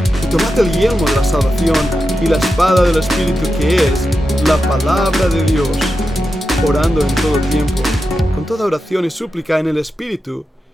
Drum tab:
RD |x-x-x-x-x-x-x-x-|x-x-x-xxx-xxxxx-|x-x-x-x-x-x-x-x-|x-x-x-xxx-xxxxx-|
HH |x-x-x-x-xxx-xxxx|x-x-x-x-xxx-xxxx|x-x-x-x-xxx-xxxx|x-x-x-x-xxx-xxxx|
TB |x-xxx--xx--xx-x-|x-xxx--xx--xx-x-|x-xxx--xx--xx-x-|x-xxx--xx--xx-x-|
SD |-o-oo--o-oo-o---|----oo------o---|-o-oo--o-oo-o---|----oo------o---|
FT |----------------|----------------|----------------|----------------|
BD |o------------o--|o------------o--|o------------o--|o------------o--|

RD |x-x-x-x-x-x-x-x-|x-xxxxxxx-x-x-x-|----------------|
HH |x-x-x-x-xxx-xxxx|x-xxx-x-xxx-xxxx|----------------|
TB |x-xxx--xx--xx-x-|x-xxx--xx-xxx-x-|----------------|
SD |-o-oo-oo-oo-o---|--oooo-o---ooo-o|----------------|
FT |----------------|----------------|o---------------|
BD |o------------o--|o---------o--o--|o---------------|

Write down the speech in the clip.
Y tomad el yelmo de la salvación y la espada del Espíritu que es la palabra de Dios. Orando en todo tiempo, con toda oración y súplica en el Espíritu,